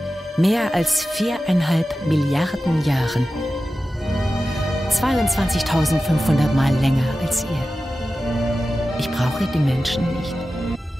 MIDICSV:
0, 0, Header, 1, 6, 480
1, 0, Start_track
1, 0, Tempo, 700117
1, 904, Tempo, 673401
1, 1385, Time_signature, 3, 2, 24, 8
1, 3304, Tempo, 698487
1, 5704, Tempo, 720288
1, 6184, Tempo, 772201
1, 6664, Tempo, 829876
1, 7296, End_track
2, 0, Start_track
2, 0, Title_t, "Violin section"
2, 0, Program_c, 0, 48
2, 428, Note_on_c, 0, 81, 49
2, 784, Note_off_c, 0, 81, 0
2, 895, Note_on_c, 0, 81, 53
2, 1257, Note_off_c, 0, 81, 0
2, 1854, Note_on_c, 0, 79, 54
2, 2210, Note_off_c, 0, 79, 0
2, 2339, Note_on_c, 0, 79, 56
2, 2694, Note_off_c, 0, 79, 0
2, 2816, Note_on_c, 0, 79, 55
2, 4716, Note_off_c, 0, 79, 0
2, 4753, Note_on_c, 0, 77, 54
2, 6175, Note_on_c, 0, 79, 49
2, 6188, Note_off_c, 0, 77, 0
2, 6649, Note_off_c, 0, 79, 0
2, 6659, Note_on_c, 0, 78, 45
2, 7139, Note_off_c, 0, 78, 0
2, 7142, Note_on_c, 0, 77, 47
2, 7296, Note_off_c, 0, 77, 0
2, 7296, End_track
3, 0, Start_track
3, 0, Title_t, "Violin section"
3, 0, Program_c, 1, 48
3, 0, Note_on_c, 1, 74, 68
3, 418, Note_off_c, 1, 74, 0
3, 436, Note_on_c, 1, 75, 71
3, 909, Note_off_c, 1, 75, 0
3, 914, Note_on_c, 1, 74, 71
3, 1390, Note_off_c, 1, 74, 0
3, 1396, Note_on_c, 1, 72, 73
3, 1868, Note_off_c, 1, 72, 0
3, 1872, Note_on_c, 1, 70, 72
3, 2341, Note_off_c, 1, 70, 0
3, 2345, Note_on_c, 1, 72, 67
3, 2574, Note_off_c, 1, 72, 0
3, 2821, Note_on_c, 1, 75, 80
3, 3515, Note_off_c, 1, 75, 0
3, 3551, Note_on_c, 1, 77, 80
3, 3784, Note_off_c, 1, 77, 0
3, 3787, Note_on_c, 1, 75, 82
3, 4265, Note_off_c, 1, 75, 0
3, 4265, Note_on_c, 1, 74, 76
3, 4734, Note_on_c, 1, 72, 68
3, 4736, Note_off_c, 1, 74, 0
3, 4972, Note_on_c, 1, 74, 73
3, 4978, Note_off_c, 1, 72, 0
3, 5211, Note_on_c, 1, 72, 63
3, 5217, Note_off_c, 1, 74, 0
3, 5697, Note_off_c, 1, 72, 0
3, 5698, Note_on_c, 1, 74, 77
3, 6181, Note_off_c, 1, 74, 0
3, 6183, Note_on_c, 1, 75, 71
3, 6655, Note_on_c, 1, 72, 66
3, 6663, Note_off_c, 1, 75, 0
3, 7121, Note_off_c, 1, 72, 0
3, 7128, Note_on_c, 1, 72, 68
3, 7296, Note_off_c, 1, 72, 0
3, 7296, End_track
4, 0, Start_track
4, 0, Title_t, "Viola section"
4, 0, Program_c, 2, 48
4, 425, Note_on_c, 2, 62, 50
4, 428, Note_on_c, 2, 60, 48
4, 782, Note_off_c, 2, 62, 0
4, 784, Note_off_c, 2, 60, 0
4, 902, Note_on_c, 2, 60, 50
4, 902, Note_on_c, 2, 62, 50
4, 1260, Note_off_c, 2, 62, 0
4, 1261, Note_off_c, 2, 60, 0
4, 1863, Note_on_c, 2, 62, 55
4, 1865, Note_on_c, 2, 58, 52
4, 2215, Note_off_c, 2, 62, 0
4, 2216, Note_off_c, 2, 58, 0
4, 2337, Note_on_c, 2, 62, 56
4, 2339, Note_on_c, 2, 58, 57
4, 2692, Note_off_c, 2, 62, 0
4, 2694, Note_off_c, 2, 58, 0
4, 2818, Note_on_c, 2, 58, 52
4, 2820, Note_on_c, 2, 51, 55
4, 2931, Note_off_c, 2, 51, 0
4, 2932, Note_on_c, 2, 55, 51
4, 3045, Note_off_c, 2, 58, 0
4, 3054, Note_on_c, 2, 58, 50
4, 3056, Note_off_c, 2, 55, 0
4, 3169, Note_on_c, 2, 63, 51
4, 3178, Note_off_c, 2, 58, 0
4, 3286, Note_on_c, 2, 58, 51
4, 3297, Note_off_c, 2, 63, 0
4, 3408, Note_on_c, 2, 55, 49
4, 3413, Note_off_c, 2, 58, 0
4, 3533, Note_off_c, 2, 55, 0
4, 3533, Note_on_c, 2, 51, 49
4, 3649, Note_on_c, 2, 55, 49
4, 3656, Note_off_c, 2, 51, 0
4, 3765, Note_on_c, 2, 58, 53
4, 3773, Note_off_c, 2, 55, 0
4, 3883, Note_on_c, 2, 63, 49
4, 3892, Note_off_c, 2, 58, 0
4, 4011, Note_off_c, 2, 63, 0
4, 4011, Note_on_c, 2, 58, 46
4, 4134, Note_on_c, 2, 55, 47
4, 4136, Note_off_c, 2, 58, 0
4, 4254, Note_on_c, 2, 60, 52
4, 4256, Note_on_c, 2, 53, 51
4, 4258, Note_off_c, 2, 55, 0
4, 4371, Note_off_c, 2, 53, 0
4, 4373, Note_on_c, 2, 57, 52
4, 4489, Note_off_c, 2, 60, 0
4, 4498, Note_off_c, 2, 57, 0
4, 4498, Note_on_c, 2, 60, 50
4, 4615, Note_on_c, 2, 63, 49
4, 4621, Note_off_c, 2, 60, 0
4, 4736, Note_on_c, 2, 60, 51
4, 4739, Note_off_c, 2, 63, 0
4, 4856, Note_on_c, 2, 57, 46
4, 4859, Note_off_c, 2, 60, 0
4, 4978, Note_on_c, 2, 53, 49
4, 4979, Note_off_c, 2, 57, 0
4, 5099, Note_on_c, 2, 57, 46
4, 5100, Note_off_c, 2, 53, 0
4, 5214, Note_on_c, 2, 60, 51
4, 5221, Note_off_c, 2, 57, 0
4, 5335, Note_on_c, 2, 63, 46
4, 5338, Note_off_c, 2, 60, 0
4, 5457, Note_on_c, 2, 60, 43
4, 5459, Note_off_c, 2, 63, 0
4, 5575, Note_on_c, 2, 57, 47
4, 5580, Note_off_c, 2, 60, 0
4, 5688, Note_on_c, 2, 50, 53
4, 5699, Note_off_c, 2, 57, 0
4, 5805, Note_off_c, 2, 50, 0
4, 5814, Note_on_c, 2, 53, 47
4, 5936, Note_on_c, 2, 58, 45
4, 5937, Note_off_c, 2, 53, 0
4, 6056, Note_on_c, 2, 62, 45
4, 6059, Note_off_c, 2, 58, 0
4, 6181, Note_off_c, 2, 62, 0
4, 6182, Note_on_c, 2, 55, 45
4, 6183, Note_on_c, 2, 58, 44
4, 6287, Note_off_c, 2, 58, 0
4, 6291, Note_off_c, 2, 55, 0
4, 6294, Note_on_c, 2, 58, 42
4, 6416, Note_off_c, 2, 58, 0
4, 6417, Note_on_c, 2, 62, 44
4, 6539, Note_off_c, 2, 62, 0
4, 6542, Note_on_c, 2, 63, 42
4, 6663, Note_on_c, 2, 53, 42
4, 6663, Note_on_c, 2, 57, 42
4, 6664, Note_off_c, 2, 63, 0
4, 6771, Note_off_c, 2, 53, 0
4, 6777, Note_off_c, 2, 57, 0
4, 6784, Note_on_c, 2, 57, 39
4, 6900, Note_off_c, 2, 57, 0
4, 6901, Note_on_c, 2, 60, 40
4, 7017, Note_on_c, 2, 63, 40
4, 7020, Note_off_c, 2, 60, 0
4, 7140, Note_off_c, 2, 63, 0
4, 7140, Note_on_c, 2, 58, 41
4, 7141, Note_on_c, 2, 50, 44
4, 7254, Note_off_c, 2, 50, 0
4, 7263, Note_on_c, 2, 53, 40
4, 7296, Note_off_c, 2, 53, 0
4, 7296, Note_off_c, 2, 58, 0
4, 7296, End_track
5, 0, Start_track
5, 0, Title_t, "Cello section"
5, 0, Program_c, 3, 48
5, 0, Note_on_c, 3, 42, 60
5, 327, Note_off_c, 3, 42, 0
5, 1391, Note_on_c, 3, 43, 65
5, 1767, Note_off_c, 3, 43, 0
5, 2821, Note_on_c, 3, 43, 62
5, 3224, Note_off_c, 3, 43, 0
5, 4260, Note_on_c, 3, 45, 68
5, 4663, Note_off_c, 3, 45, 0
5, 5702, Note_on_c, 3, 46, 63
5, 6101, Note_off_c, 3, 46, 0
5, 6181, Note_on_c, 3, 39, 51
5, 6580, Note_off_c, 3, 39, 0
5, 6666, Note_on_c, 3, 41, 50
5, 7061, Note_off_c, 3, 41, 0
5, 7141, Note_on_c, 3, 46, 52
5, 7296, Note_off_c, 3, 46, 0
5, 7296, End_track
6, 0, Start_track
6, 0, Title_t, "Double bass section"
6, 0, Program_c, 4, 48
6, 0, Note_on_c, 4, 30, 56
6, 327, Note_off_c, 4, 30, 0
6, 1385, Note_on_c, 4, 31, 60
6, 1763, Note_off_c, 4, 31, 0
6, 2818, Note_on_c, 4, 31, 62
6, 3222, Note_off_c, 4, 31, 0
6, 4262, Note_on_c, 4, 33, 62
6, 4664, Note_off_c, 4, 33, 0
6, 5696, Note_on_c, 4, 34, 59
6, 6098, Note_off_c, 4, 34, 0
6, 6182, Note_on_c, 4, 39, 53
6, 6580, Note_off_c, 4, 39, 0
6, 6658, Note_on_c, 4, 29, 53
6, 7057, Note_off_c, 4, 29, 0
6, 7137, Note_on_c, 4, 34, 50
6, 7296, Note_off_c, 4, 34, 0
6, 7296, End_track
0, 0, End_of_file